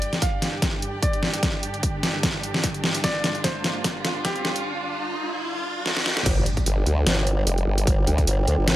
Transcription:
0.00 6.22 G2 medium
0.00 6.22 D3 medium
0.00 6.22 D4 medium
0.00 3.01 G4 medium
0.00 4.65 G4 medium
0.00 0.11 D5 medium
0.00 4.65 D5 medium
0.00 4.65 G5 medium
0.00 closed hi-hat medium
0.00 riser medium
0.13 snare soft
0.13 closed hi-hat soft
0.22 0.51 F5 medium
0.22 kick medium
0.22 closed hi-hat medium
0.42 snare soft
0.42 closed hi-hat medium
0.62 kick medium
0.62 snare medium
0.62 closed hi-hat medium
0.82 closed hi-hat medium
1.03 2.96 D5 medium
1.03 kick loud
1.03 closed hi-hat medium
1.13 closed hi-hat soft
1.23 snare medium
1.34 closed hi-hat medium
1.43 kick loud
1.43 snare medium
1.43 closed hi-hat medium
1.63 closed hi-hat medium
1.74 closed hi-hat soft
1.83 kick medium
1.83 closed hi-hat medium
2.03 snare medium
2.03 closed hi-hat medium
2.23 kick loud
2.23 snare medium
2.23 closed hi-hat medium
2.43 closed hi-hat medium
2.54 snare medium
2.64 kick loud
2.64 closed hi-hat medium
2.74 closed hi-hat soft
2.84 snare medium
2.95 closed hi-hat medium
3.04 6.23 F4 medium
3.04 3.33 D5 loud
3.04 kick loud
3.04 snare medium
3.04 closed hi-hat medium
3.24 snare medium
3.24 closed hi-hat medium
3.35 closed hi-hat soft
3.44 3.73 C5 medium
3.44 kick medium
3.44 snare medium
3.44 closed hi-hat medium
3.64 snare medium
3.64 closed hi-hat soft
3.84 kick loud
3.84 snare medium
3.84 closed hi-hat medium
4.05 snare medium
4.05 closed hi-hat medium
4.25 4.65 G4 medium
4.25 kick loud
4.25 snare medium
4.25 closed hi-hat medium
4.36 closed hi-hat soft
4.45 snare medium
4.56 closed hi-hat medium
5.86 snare medium
5.97 snare medium
6.06 snare medium
6.17 snare medium
6.26 6.45 G1 medium
6.26 8.76 G3 medium
6.26 8.76 D4 medium
6.26 8.76 D5 medium
6.26 8.76 G5 medium
6.26 kick loud
6.26 closed hi-hat medium
6.26 crash loud
6.26 impact medium
6.46 closed hi-hat medium
6.57 kick medium
6.57 closed hi-hat soft
6.66 6.85 G1 loud
6.66 closed hi-hat medium
6.86 7.05 D2 loud
6.86 closed hi-hat medium
7.07 7.45 G1 loud
7.07 snare loud
7.07 closed hi-hat medium
7.27 closed hi-hat medium
7.47 7.66 F1 loud
7.47 closed hi-hat medium
7.58 closed hi-hat soft
7.67 7.86 G1 loud
7.78 closed hi-hat medium
7.87 8.06 G1 loud
7.87 kick loud
7.87 closed hi-hat medium
8.07 8.26 D2 loud
8.07 closed hi-hat medium
8.18 kick medium
8.18 closed hi-hat soft
8.27 8.46 G1 loud
8.27 closed hi-hat medium
8.48 8.57 D2 medium
8.48 closed hi-hat medium
8.58 8.76 G1 loud
8.68 snare loud
8.68 closed hi-hat medium

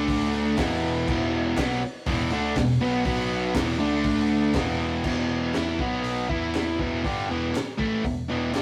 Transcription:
0.00 0.54 D2 medium
0.00 0.57 D3 medium
0.00 0.58 A3 medium
0.00 0.58 D4 loud
0.08 kick loud
0.08 open hi-hat medium
0.34 clap medium
0.57 1.04 E1 loud
0.57 1.06 E2 medium
0.57 1.07 B2 medium
0.57 1.07 E3 loud
0.57 kick loud
0.57 snare loud
0.57 clap medium
0.57 open hi-hat medium
1.07 1.54 E1 medium
1.07 1.57 E2 medium
1.07 1.56 B2 loud
1.07 1.57 E3 loud
1.07 kick loud
1.07 crash medium
1.57 1.80 B1 loud
1.57 1.81 B2 loud
1.57 1.82 F#3 loud
1.57 1.82 B3 loud
1.57 kick loud
1.57 snare loud
1.57 clap loud
1.57 open hi-hat soft
1.82 muted overdriven electric guitar stroke medium
1.82 muted picked electric bass stroke soft
2.06 2.30 E1 medium
2.06 2.31 E2 medium
2.06 2.31 B2 medium
2.06 2.31 E3 medium
2.06 kick loud
2.06 open hi-hat medium
2.31 2.55 D2 loud
2.31 2.55 D3 medium
2.31 2.56 A3 medium
2.31 2.56 D4 loud
2.31 clap medium
2.55 2.79 E1 medium
2.55 2.76 E2 medium
2.55 2.76 B2 medium
2.55 kick loud
2.55 snare loud
2.55 clap medium
2.55 open hi-hat medium
2.81 3.04 B1 loud
2.81 3.04 B2 loud
2.81 3.05 F#3 loud
2.81 3.05 B3 loud
3.05 3.53 B2 loud
3.05 3.55 F#3 loud
3.05 3.55 B3 loud
3.05 kick loud
3.05 open hi-hat medium
3.55 3.78 E1 medium
3.55 3.79 E2 medium
3.55 3.78 B2 loud
3.55 3.79 E3 loud
3.55 kick loud
3.55 snare loud
3.55 clap loud
3.55 open hi-hat medium
3.79 4.51 D2 loud
3.79 4.53 D3 medium
3.79 4.54 A3 medium
3.79 4.54 D4 loud
4.04 kick loud
4.04 open hi-hat medium
4.54 5.01 E1 loud
4.54 5.03 E2 medium
4.54 5.04 B2 medium
4.54 5.04 E3 loud
4.54 kick loud
4.54 snare loud
4.54 clap medium
4.54 open hi-hat medium
5.04 5.51 E1 medium
5.04 5.54 E2 medium
5.04 5.54 B2 loud
5.04 5.53 E3 loud
5.04 kick loud
5.04 crash loud
5.53 5.78 E2 medium
5.53 5.79 E3 medium
5.53 5.79 B3 medium
5.53 5.79 E4 loud
5.53 snare loud
5.53 clap medium
5.53 open hi-hat soft
5.79 6.26 B1 medium
5.79 6.29 B2 medium
5.79 6.29 F#3 loud
5.79 6.29 B3 loud
5.79 kick loud
6.04 open hi-hat medium
6.29 6.76 E2 medium
6.29 6.79 E3 medium
6.29 6.79 B3 medium
6.29 6.79 E4 loud
6.29 kick loud
6.54 snare loud
6.54 clap medium
6.54 open hi-hat medium
6.79 7.02 E1 medium
6.79 7.03 E2 loud
6.79 7.04 B2 loud
6.79 7.04 E3 loud
6.79 kick loud
7.04 7.28 G1 medium
7.04 7.28 G2 medium
7.04 7.29 D3 loud
7.04 7.29 G3 loud
7.04 kick loud
7.04 open hi-hat medium
7.29 7.53 E1 medium
7.29 7.53 E2 medium
7.29 7.54 B2 loud
7.29 7.54 E3 loud
7.55 muted picked electric bass stroke soft
7.55 muted overdriven electric guitar stroke medium
7.55 snare loud
7.55 clap loud
7.55 open hi-hat medium
7.78 8.02 A1 medium
7.78 8.03 A2 medium
7.78 8.03 E3 medium
7.78 8.03 A3 medium
7.78 kick medium
8.04 8.28 E1 medium
8.04 8.24 E2 medium
8.04 8.25 B2 medium
8.04 kick medium
8.04 open hi-hat medium
8.29 8.52 E1 medium
8.29 8.53 E2 medium
8.29 8.53 B2 medium
8.29 8.54 E3 loud
8.53 8.61 G1 loud
8.53 8.61 G2 medium
8.53 8.61 D3 medium
8.53 8.61 G3 loud
8.53 snare loud
8.53 clap medium
8.53 open hi-hat medium

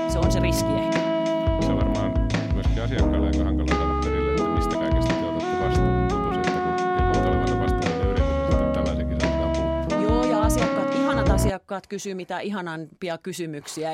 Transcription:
0.00 0.22 E3 medium
0.00 0.25 G#3 medium
0.00 0.25 B3 medium
0.00 0.22 E4 loud
0.00 0.25 E4 medium
0.09 0.22 C2 medium
0.22 0.54 B1 loud
0.22 1.30 E3 medium
0.22 1.31 F#3 medium
0.22 1.32 A3 medium
0.22 2.62 E4 loud
0.22 kick loud
0.22 closed hi-hat medium
0.27 1.33 C#4 medium
0.58 0.76 A1 medium
0.58 closed hi-hat medium
0.92 finger snap loud
0.92 snare loud
0.92 closed hi-hat medium
1.26 closed hi-hat medium
1.47 1.60 F#1 medium
1.47 kick medium
1.59 2.09 A1 medium
1.59 2.68 E3 medium
1.59 2.69 G#3 medium
1.59 2.70 B3 medium
1.59 closed hi-hat medium
1.65 2.71 C#4 medium
1.81 kick medium
1.95 closed hi-hat medium
2.16 2.28 A1 medium
2.16 kick medium
2.30 2.61 A2 medium
2.30 snare loud
2.30 closed hi-hat medium
2.35 finger snap medium
2.51 kick medium
2.64 2.95 A1 medium
2.64 kick loud
2.64 open hi-hat soft
2.97 4.33 C#2 loud
2.97 4.06 E3 medium
2.97 4.07 G#3 medium
2.97 4.08 B3 medium
2.97 kick loud
2.97 closed hi-hat medium
3.02 4.08 D#4 medium
3.33 closed hi-hat medium
3.68 4.06 G#4 loud
3.68 finger snap medium
3.68 snare loud
3.68 closed hi-hat medium
4.02 4.41 A4 loud
4.02 closed hi-hat medium
4.35 5.44 E3 medium
4.35 5.45 G#3 medium
4.35 5.46 B3 medium
4.35 closed hi-hat medium
4.39 5.47 E4 medium
4.39 4.73 G#4 loud
4.57 kick medium
4.71 5.44 E4 loud
4.71 closed hi-hat medium
4.91 5.04 B1 medium
4.91 kick medium
5.06 snare loud
5.06 closed hi-hat medium
5.10 finger snap medium
5.40 6.13 F#4 loud
5.40 open hi-hat soft
5.61 5.74 C2 medium
5.72 6.06 B1 loud
5.72 6.81 E3 medium
5.72 6.83 F#3 medium
5.72 6.83 A3 medium
5.72 kick loud
5.72 closed hi-hat medium
5.78 6.84 C#4 medium
6.10 6.28 A1 medium
6.10 6.33 G#4 loud
6.10 closed hi-hat medium
6.32 7.86 F#4 loud
6.44 finger snap medium
6.44 snare loud
6.44 closed hi-hat medium
6.78 closed hi-hat medium
6.99 7.11 F#1 medium
6.99 kick medium
7.11 7.61 A1 loud
7.11 8.20 E3 medium
7.11 8.21 G#3 medium
7.11 closed hi-hat medium
7.15 8.22 B3 medium
7.15 8.22 C#4 loud
7.33 kick medium
7.47 closed hi-hat medium
7.68 7.81 G#1 medium
7.68 kick medium
7.82 8.18 B3 medium
7.82 snare loud
7.82 closed hi-hat loud
7.86 finger snap medium
8.03 kick medium
8.16 8.47 D2 loud
8.16 8.92 C#4 loud
8.16 kick loud
8.16 open hi-hat soft
8.48 9.85 C#2 loud
8.48 9.57 E3 medium
8.48 9.58 G#3 medium
8.48 9.59 B3 medium
8.48 kick loud
8.48 closed hi-hat medium
8.54 9.60 D#5 medium
8.86 closed hi-hat medium
9.20 9.86 E4 loud
9.20 finger snap medium
9.20 snare loud
9.20 closed hi-hat medium
9.54 closed hi-hat medium
9.87 10.96 E3 medium
9.87 10.97 G#3 medium
9.87 10.98 B3 medium
9.87 closed hi-hat medium
9.91 10.55 D#4 loud
9.91 10.98 D#4 medium
10.09 kick medium
10.23 closed hi-hat medium
10.43 10.56 B1 medium
10.43 kick medium
10.58 11.31 C#4 loud
10.58 snare loud
10.58 closed hi-hat medium
10.62 finger snap medium
10.92 open hi-hat soft
11.13 11.25 C2 loud
11.25 11.50 B1 loud
11.25 11.50 E3 medium
11.25 11.50 F#3 medium
11.25 11.50 A3 medium
11.25 kick loud
11.25 closed hi-hat medium
11.29 11.50 C#4 medium
11.29 11.50 E4 loud

